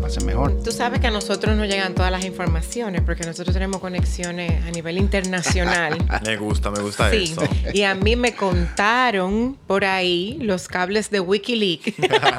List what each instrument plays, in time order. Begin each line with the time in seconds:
Already playing: analog synth bass A#1, synth texture F3 F4, ambient pad G#3 F4 A#4 C#5
0.20 closed hi-hat
0.45 kick
0.70 closed hi-hat
0.96 kick
1.21 closed hi-hat
1.34 closed hi-hat
1.46 kick
1.71 closed hi-hat
1.97 kick
2.22 closed hi-hat
2.47 kick
2.72 closed hi-hat
2.97 kick
3.23 closed hi-hat
3.36 closed hi-hat
3.48 kick
3.73 closed hi-hat
3.98 kick
4.24 closed hi-hat
4.49 kick
4.74 closed hi-hat
4.99 kick
5.24 closed hi-hat
5.38 closed hi-hat
5.50 kick
5.75 closed hi-hat
6.00 kick
6.25 closed hi-hat
6.50 kick
6.76 closed hi-hat
7.01 kick
7.26 closed hi-hat
7.39 closed hi-hat
7.51 kick
7.76 closed hi-hat
8.02 kick
8.27 closed hi-hat
8.52 kick
8.77 closed hi-hat